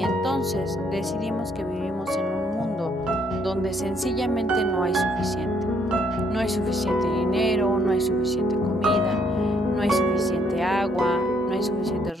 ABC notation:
X:1
M:3/4
L:1/16
Q:1/4=60
K:G#phr
V:1 name="Grand piano"
[^A^a]8 [cc']4 | [ee']6 [ff']2 [gg']4 | [ee']4 [Bb]4 z4 | [dd']4 [cc']4 [Bb]4 |]
V:2 name="Grand piano"
F,, C, E, C D C D C D C E, C, | B,,, F,, F, C F C F C B,,, F,, G, ^A, | B,,, F,, G, B, F B, F B, F B, G, F,, | G,,, D,, G, B, F B, F B, F B, G, D,, |]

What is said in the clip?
entonces decidimos que vivimos en un mundo donde sencillamente no hay suficiente. No hay suficiente dinero, no hay suficiente comida, no hay suficiente agua, no hay suficientes